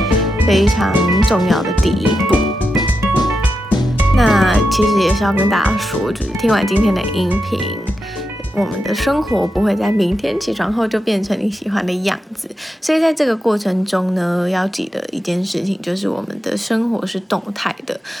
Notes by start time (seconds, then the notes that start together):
Already playing: D5
0.10 A1 E3 A3 C#4 A4, kick, snare, maracas
0.37 E2 A3 C#4 A4 B4, maracas
0.53 snare, low conga
0.67 A4, kick, maracas
0.81 high conga
0.94 A3 C#4 A4 C#5, snare, low conga, maracas
1.08 B4, snare
1.22 A4, kick, maracas
1.38 snare
1.50 C#4 A4, muted nylon-string guitar stroke, snare, high conga
1.65 A4
1.78 E2, kick, maracas
1.93 high conga
2.05 A3 C#4 A4 B4, snare, high conga, low conga, maracas
2.19 C#5, high conga
2.30 D2 A3 D4 F#4 D5, kick, snare, maracas
2.61 A1 D4 F#4, maracas
2.75 B4, snare, low conga
2.88 kick, maracas
3.03 C#5, high conga
3.14 D4 F#4, snare, low conga, maracas
3.30 A4
3.43 B4, kick, maracas
3.71 E1 D4 F#4, snare, high conga, maracas
3.99 F#1 C#5, kick, snare, maracas
4.14 D5, high conga
4.26 G#1 D4 F#4 C#5, snare, low conga, maracas
4.42 D5, high conga
4.54 A1 E3 A3 C#4 A4 C#5, kick, cross-stick, maracas
4.82 E2 A3 C#4 A4 C#5, closed hi-hat, high conga, maracas
4.97 cross-stick
5.09 A4, kick, maracas
5.25 high conga
5.37 A3 C#4 A4 B4, cross-stick, closed hi-hat, low conga, maracas
5.65 A1 C#5, kick, high conga, maracas
5.79 A4
5.92 A3 C#4 A4, cross-stick, closed hi-hat, low conga, maracas
6.21 kick, maracas
6.35 A4, high conga
6.48 A3 C#4 A4, cross-stick, closed hi-hat, low conga, maracas
6.62 B4, high conga
6.75 A1 F#3 C#4 D4 A4 C#5, kick, cross-stick, maracas
7.03 F#2 C#4 D4 A4 B4, closed hi-hat, high conga, maracas
7.19 cross-stick
7.31 C#5, kick, maracas
7.59 C#4 D4 A4 B4, cross-stick, closed hi-hat, low conga, maracas
7.87 A1, muted clean electric guitar stroke, kick, high conga, maracas
8.02 F#4
8.15 C#4 D4 A4, cross-stick, closed hi-hat, maracas
8.30 B4
8.44 kick, maracas
8.57 A4, high conga
8.71 C#4 D4 A4, cross-stick, closed hi-hat, low conga, maracas
8.85 B4, high conga
8.98 A1 C#4 E4 A4 C#5, kick, cross-stick
9.26 E2 E4 A4 B4, closed hi-hat
9.42 cross-stick
9.56 A4, kick
9.81 E4 A4 B4, cross-stick, closed hi-hat
10.12 A1, muted clean electric guitar stroke, kick
10.27 C#5
10.39 E4 A4, cross-stick, closed hi-hat
10.55 G#4
10.68 kick
10.83 A4
10.95 E4 A4, cross-stick, closed hi-hat
11.11 B4
11.24 A1 F#3 C#4 D4 A4, muted clean electric guitar stroke, kick, cross-stick
11.52 F#2 C#4 D4 A4 B4, closed hi-hat
11.67 cross-stick
11.80 C#5, kick
12.07 C#4 D4 A4 B4, kick, cross-stick, closed hi-hat
12.35 A1 G#4, kick
12.49 F#4
12.63 C#4 D4 A4, cross-stick, closed hi-hat
12.77 G#4
12.91 kick
13.04 A4
13.18 C#4 D4 A4, cross-stick, closed hi-hat
13.33 B4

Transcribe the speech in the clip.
非常重要的第一步。那其实也是要跟大家说，就是听完今天的音频。我们的生活不会在明天起床后就变成你喜欢的样子，所以在这个过程中呢，要记得一件事情，就是我们的生活是动态的，